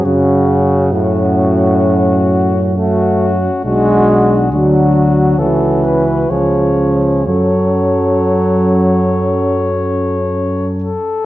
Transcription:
X:1
M:4/4
L:1/8
Q:1/4=65
K:F#m
V:1 name="Cornet"
F2 F4 F2 | F2 F2 A B c2 | c6- c A |]
V:2 name="French horn section"
F2 F4 F2 | F2 F2 F2 G2 | A6- A z |]
V:3 name="Euphonium"
C2 C4 C2 | D2 D2 C2 C2 | C6- C z |]
V:4 name="Trombone" clef=bass
C,2 A,,4 A, z | G,2 F,2 E,2 ^E,2 | F,6- F, z |]
V:5 name="Tuba" clef=bass
F,,8 | B,,,2 D,,2 C,,2 C,,2 | F,,6- F,, z |]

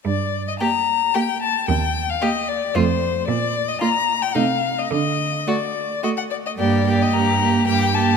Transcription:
X:1
M:3/4
L:1/16
Q:1/4=111
K:Gm
V:1 name="Violin"
d3 e b4 g2 a2 | g3 f e2 d2 c4 | d3 e b3 g f3 e | e4 d4 e ^f d e |
d3 e b4 g2 a2 |]
V:2 name="Violin"
z4 G4 G4 | z4 G4 F4 | z4 F4 E4 | z4 ^F4 F4 |
G2 G2 G2 G2 G2 G2 |]
V:3 name="Viola"
z4 B,4 B,4 | z4 B,4 A,4 | z4 B,4 A,4 | z4 A,4 A,4 |
B,2 B,2 B,2 B,2 B,2 B,2 |]
V:4 name="Cello" clef=bass
G,,4 z8 | E,,4 z4 F,,4 | B,,4 z4 C,4 | D,4 z8 |
G,,4 G,,4 G,,4 |]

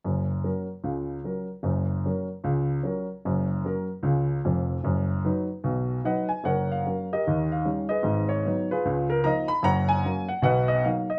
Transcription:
X:1
M:4/4
L:1/8
Q:"Swing" 1/4=150
K:F#
V:1 name="Upright piano"
z8 | z8 | z8 | z6 [df] g |
[Acf] e2 [=GAd]2 e2 [^GBd]- | [GBd] c2 [EGB]2 A [dea] b | [cfa] g2 f [Bdf] d e d |]
V:2 name="Upright piano" clef=bass
[F,,,F,,]2 [F,CA]2 [C,,C,]2 [F,CA]2 | [F,,,F,,]2 [F,CA]2 [C,,C,]2 [F,CA]2 | [F,,,F,,]2 [F,CA]2 [C,,C,]2 [E,,,E,,]2 | [F,,,F,,]2 [F,DB]2 [B,,,B,,]2 [F,DB]2 |
[F,,,F,,]2 [F,CA]2 [D,,D,]2 [=G,CD]2 | [G,,,G,,]2 [F,B,D]2 [C,,C,]2 [E,A,D]2 | [F,,,F,,]2 [F,A,C]2 [B,,,B,,]2 [F,A,D]2 |]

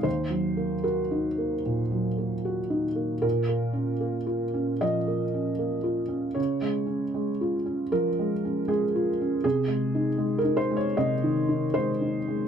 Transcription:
X:1
M:4/4
L:1/16
Q:1/4=77
K:Bbm
V:1 name="Felt piano"
c4 B8- B2 z2 | B8 e8 | d8 B4 A4 | A4- A B c d e4 c4 |]
V:2 name="Felt piano"
(3E,,2 G,2 B,2 (3G2 E2 B,2 (3B,,2 G,2 B,2 (3G2 E2 B,2 | (3B,,2 B,2 D2 (3B,2 F2 D2 (3F,2 B,2 D2 (3B,2 F2 D2 | (3D,2 A,2 D2 (3A,2 F2 D2 (3F,2 A,2 D2 (3A,2 F2 D2 | (3C,2 A,2 E2 (3A,2 E2 A,2 (3C,2 E,2 E2 (3A,2 E2 A,2 |]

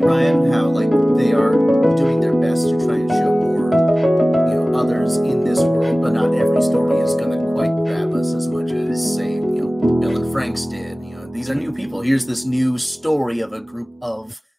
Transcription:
X:1
M:3/4
L:1/16
Q:1/4=91
K:E
V:1 name="Felt piano"
B6 G3 A B c | B8 f4 | e d c d e8 | c4 B c d B c4 |
e8- e2 z2 | [E,,B,,G,B,EF]12- | [E,,B,,G,B,EF]12 |]
V:2 name="Felt piano"
E, B, C B,2 A, C B, A, B, C B, | E, G F B,2 G F B, G, G F B, | E, G F B,2 G F B, G, G F B, | E, G B, G,2 G B, G, B, G B, G, |
E, G F B,2 G F B, G, G F B, | z12 | z12 |]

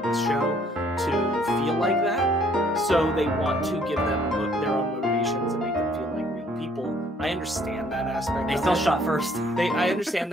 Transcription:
X:1
M:2/4
L:1/16
Q:"Swing 16ths" 1/4=84
K:Eb
V:1 name="Grand piano"
[Bb] [Aa] [cc']3 [Bb] [Aa] [Bb] | [Aa] [Gg] [Ff]2 [Gg] [Aa] [Bb] [Aa] | [Bb]3 [dd']2 [cc'] [dd']2 | [cc'] [Aa] [Gg]2 [Ff] [Aa]2 [Ff] |
[Ee]8- | [Ee]4 g a b a | b3 c'2 b c'2 |]
V:2 name="Grand piano" clef=bass
B,,2 [F,A,D]2 F,,2 [F,A,D]2 | B,,2 [F,A,D]2 F,,2 [F,A,D]2 | [E,,,E,,]2 [B,,,,B,,,]2 [E,G,E]2 [E,,,E,,]2 | A,,2 [E,A,E]2 B,,2 [D,F,B,]2 |
E,,2 [E,G,B,]2 B,,2 [E,G,B,]2 | E,,2 [D,,,D,,]2 C,,2 [D,,,D,,]2 | [E,,G,]2 [E,G,B,]2 B,,2 [E,G,B,]2 |]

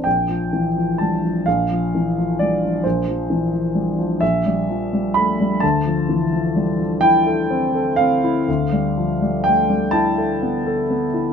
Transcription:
X:1
M:6/8
L:1/16
Q:3/8=42
K:Gdor
V:1 name="Grand piano"
g4 a2 f4 d2 | c6 e4 =b2 | a6 g4 f2- | f4 g2 a2 z4 |]
V:2 name="Grand piano" clef=bass
B,,, F, E, F, G, F, B,,, F, E, F, G, F, | B,,, F, E, F, G, F, B,,, G, F, G, A, G, | D,, F, E, F, G, F, E A C A C E | D,, G, F, G, A, G, E A =B, A B, E |]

